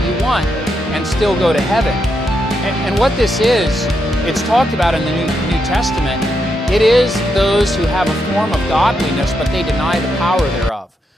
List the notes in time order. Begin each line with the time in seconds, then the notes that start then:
Already playing: D2 A#2 F3 A#3 D5
0.00 A#3
0.19 D#2 D#3 A#3 D#4, kick, crash
0.43 D#3 A#3 D#4, kick
0.66 D#2 D#3 A#3 D#4, snare, crash
0.89 E2 D#3 A#3 D#4
1.11 F1 F2 C3 F3 C5, kick, crash
1.35 C2 F2 C3 F3 D#5
1.58 B1 F2 C3 F3 F5, snare, crash
1.80 C2 C3 G3 C4 G5, kick
2.04 C2 C3 G3 C4 E5, kick, crash
2.26 C2 C3 G3 C4 A5, kick
2.50 A1 C3 G3 C4 G5, snare, crash
2.73 C3 G3 C4
2.96 A#1 A#2 F3 A#3 D5, kick, crash
3.19 A#1 A#2 F3 A#3, kick
3.41 A#1 A#2 F3 A#3, snare, crash
3.66 A#1 A#2 F3 A#3, kick
3.88 D#2 D#3 A#3 D#4, kick, crash
4.12 D#3 A#3 D#4, kick
4.35 D#2 D#3 A#3 D#4, snare, crash
4.58 D#2 D#3 A#3 D#4
4.80 F1 F2 C3 F3 C5, kick, crash
5.04 C2 F2 C3 F3 D#5
5.27 F1 F2 C3 F3 F5, snare, crash
5.51 C2 C3 G3 C4 G5, kick
5.74 C2 C3 G3 C4 A5, kick, crash
5.96 C2 C3 G3 C4, kick
6.01 G5
6.19 A1 C3 G3 C4, snare, crash
6.25 E5
6.43 C3 G3 C4
6.67 A#1 A#2 F3 A#3, kick, crash
6.71 D5
6.90 A#1 A#2 F3 A#3
7.14 A#1 A#2 F3 A#3, snare, crash
7.37 A#1 A#2 F3 A#3, kick
7.60 D#2 D#3 A#3 D#4, kick, crash
7.84 D#3 A#3 D#4, kick
8.06 D#2 D#3 A#3 D#4, snare, crash
8.30 G2 D#3 A#3 D#4
8.51 F1 F2 C5, kick, crash
8.55 F2 C3 F3
8.75 C2 F2 C3 F3 D#5
8.97 A#1 F2 F5, snare, crash
9.02 C3 F3
9.20 C2 C3 G3 C4 E5, kick
9.45 C2 C3 G3 C4, kick, crash
9.69 C2 C3 G3 C4, kick
9.93 C2 C3 G3 C4, snare, crash
10.11 D5
10.16 C3 G3 C4
10.38 A#1 A#2 F3 A#3, kick, crash
10.62 A#1 A#2 F3 A#3, kick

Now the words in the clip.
you want and still go to heaven. And what this is, it's talked about in the New, Testament. It is those who have a form of godliness, but they deny the power thereof.